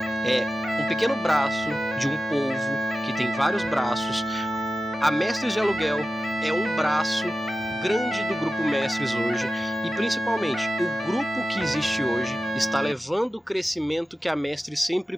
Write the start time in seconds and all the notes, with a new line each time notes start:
Already playing: A2 A3
0.03 C#5 E5
0.48 D5
0.64 E5 F#5
0.88 C#5
1.09 D5
1.30 E5
1.71 B4
1.91 C#5
2.33 D5
2.50 C#5 E5
2.91 D5 E5
3.15 E5
3.34 C#5 D5
3.47 C#5
3.58 B4
3.68 B4 C#5
3.78 A4
4.94 D5
5.01 C#5
5.37 E5
5.42 D5
5.62 E5
5.78 F#5
5.82 C#5
5.98 E5
6.03 D5
6.24 E5
6.65 B4
6.79 D5
6.86 C#5
7.22 E5
7.28 D5
7.48 G5
7.90 F#5
8.11 E5
8.31 D5
8.52 C#5
8.68 E5
8.72 C#5
8.82 F#5 A5
8.92 E5
9.30 C#5 F#5
9.41 B4
9.48 C#5
9.92 C#5 E5
10.37 D5
10.54 E5 F#5
10.78 C#5
11.00 D5
11.20 E5
11.58 B4 F#5
11.75 D5
11.83 C#5
12.24 D5
12.43 C#5
12.85 D5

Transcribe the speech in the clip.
é um pequeno braço de um polvo que tem vários braços. A Mestres de Aluguel é um braço grande do grupo Mestres hoje e principalmente o grupo que existe hoje está levando o crescimento que a Mestre sempre